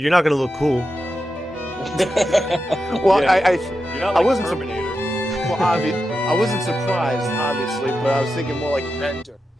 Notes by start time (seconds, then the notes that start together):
0.36 E2 E4 G5
0.77 F#5
0.97 C5 E5
1.16 C5
1.35 D5
1.53 D#2 F#4 B4 D#5
1.73 F#5
1.91 F#5
2.10 B4 G5
2.39 F#5
2.47 A5
2.67 E2 G4 B4 G5
3.06 F#5
3.26 A4 E5
3.44 C5
3.64 D5
3.83 B4 E5
4.02 G5
4.21 G5
4.40 G4 A5
4.67 G5
4.77 B5
4.96 A2 C5 A5
5.35 G5
5.54 A2 A4 C5 F#5
5.73 E5
5.92 F#5
6.10 B2 F#4 D5 B5
6.49 A5
6.66 B2 B4 D5 G5
6.87 E5
7.08 F#5
7.25 A2 F#4 A5
7.67 G5
7.84 B2 A4 F#5
8.05 E5
8.27 D#5
8.46 E2 G4 E5